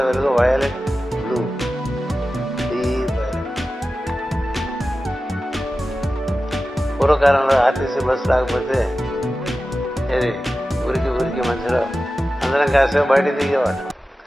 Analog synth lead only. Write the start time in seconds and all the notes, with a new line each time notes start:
Already playing: B4
0.63 A4
1.12 A4
1.61 B4
2.10 D5
2.59 D5
3.09 E5
3.45 F#5
3.82 G#5
4.07 A5
4.43 A5
4.81 G#5
5.05 F#5
5.30 F#5
5.54 D5
5.79 C#5
6.03 D5
6.53 D5
7.02 C#5
7.39 C#5
7.75 B4
8.49 A4
8.98 A4
9.41 C#5
9.47 B4
9.97 D5
10.46 D5
10.95 E5
11.32 F#5
11.69 G#5
11.94 A5
12.31 A5
12.67 G#5
12.92 F#5
13.29 E5
13.41 F#5